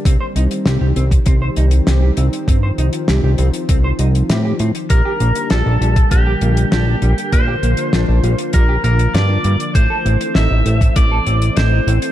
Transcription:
<<
  \new Staff \with { instrumentName = "Lead electric guitar" } { \time 4/4 \key g \minor \tempo 4 = 99 r1 | r1 | bes'4 a'4 g'4 g'4 | c''2 bes'8 bes'8 d''4 |
c''4 e''4 d''4 c''4 | }
  \new Staff \with { instrumentName = "Clean electric guitar" } { \time 4/4 \key g \minor c'16 c''16 ees'16 r16 g'16 g'16 c'16 r16 c'16 c''16 ees'16 r16 g'16 g'16 c'16 r16 | c'16 c''16 ees'16 r16 g'16 g'16 c'16 r16 c'16 c''16 ees'16 r16 g'16 g'16 c'16 r16 | g16 g'16 bes16 r16 d'16 d'16 g16 r16 g16 g'16 bes16 r16 d'16 d'16 g16 r16 | g16 g'16 bes16 r16 d'16 d'16 g16 r16 g16 g'16 bes16 r16 d'16 d'16 g16 r16 |
a16 a'16 c'16 r16 ees'16 ees'16 a16 r16 a16 a'16 c'16 r16 ees'16 ees'16 a16 r16 | }
  \new Staff \with { instrumentName = "Analog synth pad" } { \clef bass \time 4/4 \key g \minor << { <ees c'>1~ | <ees c'>1 | <d bes>1~ | <d bes>1 |
<e c'>1 | } \\ { g1 | f1 | g1 | f1 |
a1 | } >> }
  \new Staff \with { instrumentName = "Analog synth bass" } { \clef bass \time 4/4 \key g \minor c,16 r16 c,16 r16 c,16 c,16 c,8 c,8 c,8 c,8 c,16 r16 | g,,8 c,16 r16 c,16 c,16 c,16 r16 c,8 c,8 a,8 a,16 r16 | bes,,16 r16 bes,,16 r16 bes,,16 bes,,16 bes,,8 bes,,8 bes,,8 bes,,8 bes,,16 r16 | bes,8 bes,,16 r16 bes,,16 bes,,16 bes,,16 r16 bes,,8 bes,,8 g,8 g,16 r16 |
a,,16 r16 a,,16 r16 a,,16 a,,16 a,,8 a,,8 a,,8 a,,8 a,,16 r16 | }
  \new DrumStaff \with { instrumentName = "Drums" } \drummode { \time 4/4 <hh bd>8 hh16 hh16 <hh sn>8 hh16 <hh bd>16 <hh bd>8 hh16 hh16 <hh sn>8 hh16 hh16 | <hh bd>8 hh16 hh16 <hh sn>8 hh16 hh16 <hh bd>8 hh16 hh16 <hh sn>8 hh16 hh16 | <hh bd>8 hh16 hh16 <hh sn>8 hh16 <hh bd>16 <hh bd>8 hh16 hh16 <hh sn>8 hh16 hh16 | <hh bd>8 hh16 hh16 <hh sn>8 hh16 hh16 <hh bd>8 hh16 hh16 <hh sn>8 hh16 hh16 |
<hh bd>8 hh16 hh16 <hh sn>8 hh16 <hh bd>16 <hh bd>8 hh16 hh16 <hh sn>8 hh16 hh16 | }
>>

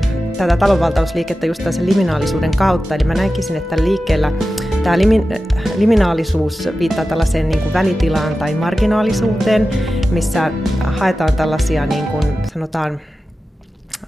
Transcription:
<<
  \new Staff \with { instrumentName = "Grand piano" } { \time 4/4 \key g \major \tempo 4 = 96 e''4 c''8 e''2 a'8~ | a'4 b'4 b'4 a'8 a'8~ | a'4 b'8 a'4. e''4 | d''4 d''4 b'4 c''8. r16 |
r2. g''4 | }
  \new Staff \with { instrumentName = "Analog synth pad" } { \time 4/4 \key g \major r1 | r1 | r1 | <b, g d' d''>2.~ <b, g d' d''>8 <c g e' b' e''>8~ |
<c g e' b' e''>1 | }
  \new Staff \with { instrumentName = "Synth keys" } { \time 4/4 \key g \major <a c' e' c''>4. r4 <a c' e' c''>4 <g d' e' b'>8~ | <g d' e' b'>4 r4. <g d' e' b'>4 <fis d' e' a'>8~ | <fis d' e' a'>4 r4. <fis d' e' a'>4~ <fis d' e' a'>16 r16 | <g b d' b'>8 <g b d' a' b'>4. r8 <b, g d' fis'>4 <g c' e' b'>8~ |
<g c' e' b'>8 <g c' e' b'>4. r8 <g c' e' b'>4~ <g c' e' b'>16 r16 | }
  \new Staff \with { instrumentName = "Clean electric guitar" } { \time 4/4 \key g \major r1 | r1 | r1 | g16 r8 b16 r16 b16 r16 a16 g16 r8 a16 b16 r8 c'16 |
g16 r16 a16 r8 b16 b16 r8 a16 g16 r8 b16 b16 r16 | }
  \new Staff \with { instrumentName = "Upright bass" } { \clef bass \time 4/4 \key g \major a,,8 r16 a,,16 c,8 r4 b,,8 r16 a,,16 e,,16 dis,,16 | e,,8 r16 e,,16 b,,8 r4 g,,8 r16 e,,16 d,16 cis,16 | d,8 r16 d,16 fis,8 r8 e,8 r16 d,8 d,16 fis,,8 | g,,8 r16 g,,16 d,8 r4 a,,8 r16 g,,16 g,,16 fis,,16 |
g,,8 r16 g,,16 c,8 r4 a,,8 r16 g,,16 g,,16 gis,,16 | }
  \new DrumStaff \with { instrumentName = "Drums" } \drummode { \time 4/4 <hh bd>8 hh16 bd16 <hh sn>8 <hh bd>8 hh8 hh8 <hh sn>8 hh8 | <hh bd>8 hh16 bd16 <hh sn>8 hh8 <hh bd>8 <hh bd>8 <hh sn>8 hh8 | <hh bd>8 hh16 bd16 <hh sn>8 <hh bd>8 hh8 hh8 <hh sn>8 <hh bd>8 | <cymc bd>8 hh16 bd16 <hh sn>8 hh8 <hh bd>8 hh8 <hh sn>8 hh8 |
<hh bd>8 hh8 <hh sn>8 hh8 <hh bd>8 <hh bd>8 <hh sn>8 <hh bd>8 | }
>>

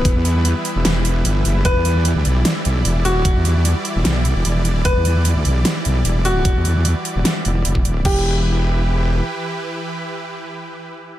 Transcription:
<<
  \new Staff \with { instrumentName = "Grand piano" } { \time 4/4 \key e \minor \tempo 4 = 150 b1 | b'4. r2 fis'8~ | fis'1 | b'4. r2 fis'8~ |
fis'1 | g'1~ | g'1 | }
  \new Staff \with { instrumentName = "Supersaw synth" } { \time 4/4 \key e \minor << { b'1 | d''1~ | d''1~ | d''1~ |
d''1 | <e e' g' b'>1~ | <e e' g' b'>1 | } \\ { <e g e'>1~ | <e g e'>1~ | <e g e'>1~ | <e g e'>1~ |
<e g e'>1 | r1 | r1 | } >> }
  \new Staff \with { instrumentName = "Wobble bass" } { \clef bass \time 4/4 \key e \minor e,,16 e,4 r8 e,,16 e,,4 g,,8 fis,,8 | e,,16 e,4 d,16 b,,8 r8 b,,8 e,,4 | e,,16 e,4 r8 e,,16 b,,8. e,,16 e,,4 | e,,16 e,4 d,16 b,,8 r8 b,,8 e,,4 |
e,,16 e,4 r8 e,,16 r8 e,,8 e,,4 | e,,2. r4 | r1 | }
  \new DrumStaff \with { instrumentName = "Drums" } \drummode { \time 4/4 <hh bd>8 hh8 hh8 hh8 <hh sn>8 hh8 hh8 hh8 | <hh bd>8 hh8 hh8 hh8 <hh sn>8 hh8 hh8 hh8 | <hh bd>8 hh8 hh8 hh8 <hh sn>8 hh8 hh8 hh8 | <hh bd>8 hh8 hh8 hh8 <hh sn>8 hh8 hh8 hh8 |
<hh bd>8 hh8 hh8 hh8 <hh sn>8 hh8 hh16 bd16 hh8 | <cymc bd>4 r4 r4 r4 | r4 r4 r4 r4 | }
>>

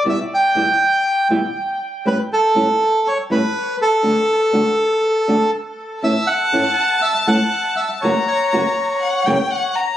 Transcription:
<<
  \new Staff \with { instrumentName = "Violin" } { \time 4/4 \key a \mixolydian \tempo 4 = 121 r1 | r1 | r1 | a''1 |
ais''2 fis''8 g''8 fis''8 ais''8 | }
  \new Staff \with { instrumentName = "Bandoneon" } { \time 4/4 \key a \mixolydian e''8 g''2 r4. | b'8 a'4. cis''8 b'4 a'8~ | a'2. r4 | e''8 fis''4. e''8 fis''4 e''8 |
cis''8 cis''2 r4. | }
  \new Staff \with { instrumentName = "Nylon-string guitar" } { \clef bass \time 4/4 \key a \mixolydian <e, b, e g b e'>8 r8 <e, b, e g b e'>8 r4 <e, b, e g b e'>8 r4 | <a, e g cis' e'>8 r8 <a, e g cis' e'>8 r4 <a, e g cis' e'>8 r4 | <d a d' fis'>8 r8 <d a d' fis'>8 r4 <d a d' fis'>8 r4 | <a, e a cis' e'>8 r8 <a, e a cis' e'>8 r4 <a, e a cis' e'>8 r4 |
<fis, cis e ais cis' fis'>8 r8 <fis, cis e ais cis' fis'>8 r4 <fis, cis e ais cis' fis'>8 r4 | }
>>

